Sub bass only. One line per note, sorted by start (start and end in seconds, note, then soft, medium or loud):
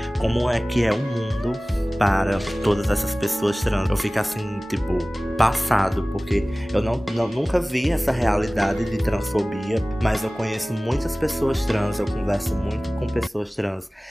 0.00 0.10 G#1 loud
0.15 0.49 C#2 loud
0.54 0.87 B1 loud
1.70 2.24 F#1 loud
2.32 2.78 E1 medium
2.85 3.18 B1 loud
3.63 3.95 G#1 medium
4.77 5.32 E1 loud
5.39 5.85 G#1 loud
5.92 6.26 G#1 medium
6.31 6.64 C#2 loud
6.70 7.03 B1 medium
7.85 8.49 F#1 loud
8.48 8.93 E1 medium
9.00 9.33 B1 loud
9.78 10.11 G#1 medium
10.92 11.56 E1 loud
11.55 12.00 G#1 medium
12.07 12.41 G#1 medium
12.46 12.80 C#2 loud
12.85 13.25 C#2 loud
13.24 13.27 C#3 loud